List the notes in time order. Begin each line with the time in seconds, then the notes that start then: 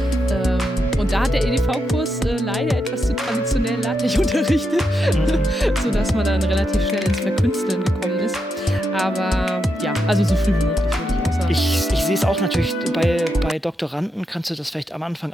Already playing: B1 B2 B3 A4 C#5
0.12 B3, closed hi-hat
0.28 closed hi-hat
0.44 B1 B3, closed hi-hat
0.60 E5, clap, closed hi-hat
0.77 F#1, closed hi-hat
0.93 F#1 C#4 A4, finger snap, kick, closed hi-hat
1.09 F#4, closed hi-hat
1.25 B4, closed hi-hat
1.41 closed hi-hat
1.57 B1, closed hi-hat
1.73 C#4, finger snap, closed hi-hat
1.90 B3 A4, kick, closed hi-hat
2.06 closed hi-hat
2.22 F#1 B3 A4, kick, closed hi-hat
2.38 closed hi-hat
2.54 closed hi-hat
2.70 C#4, kick, closed hi-hat
2.86 F#4 B4, finger snap, closed hi-hat
3.03 A1, closed hi-hat
3.19 C#5, clap, closed hi-hat
3.23 clap
3.27 clap
3.31 clap, closed hi-hat
3.51 F#1 C#4, closed hi-hat
3.67 B3, closed hi-hat
3.83 G3 D5, closed hi-hat
3.99 B3, closed hi-hat
4.15 G1, closed hi-hat
4.23 D4, closed hi-hat
4.32 finger snap
4.48 D4, kick, closed hi-hat
4.64 F4, closed hi-hat
4.80 G2 F4, kick, clap, closed hi-hat
4.94 C5
5.12 G1 C5, closed hi-hat
5.28 D4, closed hi-hat
5.45 B3, closed hi-hat
5.61 G1, closed hi-hat
5.77 B3 E5, clap, closed hi-hat
5.93 D1, closed hi-hat
6.09 D2, kick, closed hi-hat
6.25 D4, closed hi-hat
6.41 F4 D5, closed hi-hat
6.57 closed hi-hat
6.73 G1, closed hi-hat
6.90 finger snap, closed hi-hat
6.94 finger snap
6.98 finger snap
7.02 finger snap
7.06 D4 C5, finger snap, kick, closed hi-hat
7.10 finger snap
7.14 finger snap
7.18 finger snap, closed hi-hat
7.22 B3
7.38 G2 A4, kick, closed hi-hat
7.54 B3, closed hi-hat
7.70 closed hi-hat
7.86 kick, closed hi-hat
8.02 D4 C5, finger snap, closed hi-hat
8.19 F4
8.35 D5, clap, closed hi-hat
8.51 closed hi-hat
8.67 G2, closed hi-hat
8.83 D4, closed hi-hat
8.99 A3 B3 E5, closed hi-hat
9.15 closed hi-hat
9.31 A1 B3, closed hi-hat
9.48 E4, finger snap, closed hi-hat
9.64 kick, closed hi-hat
9.74 G4
9.80 D4, closed hi-hat
9.96 A2 B4, clap, closed hi-hat
10.12 closed hi-hat
10.28 A1 D5, closed hi-hat
10.44 D4, closed hi-hat
10.61 D4, closed hi-hat
10.77 A1 B3, closed hi-hat
10.93 F#5, clap, closed hi-hat
11.09 E1 B3, closed hi-hat
11.25 E2, finger snap, kick, closed hi-hat
11.41 closed hi-hat
11.57 D4 E5, closed hi-hat
11.73 B4, closed hi-hat
11.90 A1, closed hi-hat
12.06 closed hi-hat
12.22 D5, kick, closed hi-hat
12.38 D4, closed hi-hat
12.54 A2 B3 B4, kick, closed hi-hat
12.70 closed hi-hat
12.86 B3, closed hi-hat
13.02 kick, closed hi-hat
13.19 B4, closed hi-hat
13.27 finger snap
13.35 G1 D4, closed hi-hat